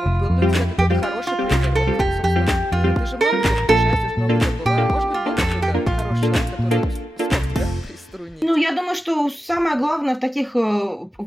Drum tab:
CC |----------------|----------------|----------------|--------------x-|
HH |----------------|----------------|----------------|-x-x-x-x-x-x-x--|
CP |----x-------xx--|----x-------xx--|----x-------xx--|----x-------x---|
SD |----o-------o---|----o-------o---|----o-------o---|----o-------o---|
BD |----------------|o---o---o---o---|o---o---o---o---|o---o---o---o-o-|

CC |----------------|
HH |----------------|
CP |----------------|
SD |----------------|
BD |----------------|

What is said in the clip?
Вот был ли у тебя какой-то хороший пример? Вот, собственно, э, ты же много где путешествуешь, много где была. Может быть, был какой-то хороший человек, который смог тебя приструнить? Ну, я думаю, что самое главное в таких, э,